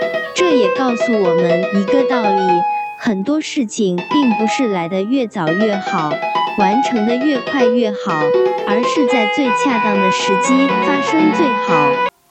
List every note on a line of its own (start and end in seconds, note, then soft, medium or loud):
0.01 0.13 E5 loud
0.13 0.25 D#5 loud
0.25 0.37 C#5 medium
0.38 0.50 C5 loud
0.50 0.63 B4 medium
0.63 0.75 C5 medium
0.75 0.88 C#5 loud
0.88 1.00 D#5 medium
1.00 1.13 E5 loud
1.13 1.24 C#5 loud
1.25 1.38 B4 medium
1.38 1.49 D#5 loud
1.49 1.62 E5 loud
1.63 1.74 D#5 loud
1.74 1.87 C#5 medium
1.87 1.99 B4 medium
1.99 2.12 C#5 medium
2.12 2.23 E5 loud
2.24 2.37 G#5 medium
2.37 2.48 F#5 medium
2.48 3.20 G#5 medium
3.98 4.10 A5 medium
4.11 4.22 B5 loud
4.22 4.30 A5 medium
4.31 4.39 G#5 medium
4.39 4.48 E5 medium
4.48 5.23 D#5 medium
5.47 5.60 D#5 loud
5.60 5.72 E5 loud
5.73 5.85 F#5 loud
5.86 5.97 G5 loud
5.98 6.10 F#5 medium
6.11 6.22 E5 loud
6.22 6.35 G#5 medium
6.35 6.46 B5 loud
6.47 6.60 A5 medium
6.60 6.71 G#5 loud
6.72 6.85 F#5 medium
6.85 6.96 E5 loud
6.96 7.09 F#5 loud
7.09 7.20 E5 loud
7.21 7.34 D#5 medium
7.35 7.46 C#5 medium
7.47 7.59 D#5 loud
7.59 7.66 B4 loud
8.09 8.21 D#5 loud
8.21 8.34 B4 medium
8.34 8.45 F#4 medium
8.45 8.58 G#4 loud
8.58 8.70 A4 loud
8.70 8.83 B4 loud
8.83 8.95 C5 loud
8.95 9.03 B4 loud
9.08 9.42 G#4 medium
9.45 9.92 E2 medium
9.45 9.58 B4 medium
9.59 9.64 B4 medium
9.69 9.93 E3 loud
9.69 9.94 G#3 medium
9.69 9.94 B3 medium
9.69 9.94 E4 loud
9.69 9.93 B4 medium
9.95 10.42 B2 medium
9.95 10.18 B4 medium
10.19 10.43 E2 medium
10.19 10.45 B4 medium
10.44 10.92 F#2 medium
10.44 10.57 C#5 medium
10.58 10.70 C#5 medium
10.68 10.92 F#3 medium
10.68 10.93 A3 medium
10.68 10.93 C#4 loud
10.68 10.94 F#4 loud
10.68 10.84 B4 medium
10.82 11.08 C#5 loud
10.94 11.41 C#3 medium
11.07 11.34 A4 medium
11.18 11.42 F#3 medium
11.18 11.43 A3 medium
11.18 11.43 C#4 loud
11.18 11.43 F#4 medium
11.32 11.68 B4 medium
11.43 11.91 E2 loud
11.67 11.92 E3 medium
11.67 11.92 G#3 medium
11.67 11.92 B3 loud
11.67 11.93 E4 loud
11.67 11.92 B4 medium
11.93 12.09 F#2 medium
11.93 12.07 B4 loud
12.06 12.09 C#5 medium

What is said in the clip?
这也告诉我们一个道理。很多事情并不是来的越早越好，完成的越快越好，而是在最恰当的时机发生最好。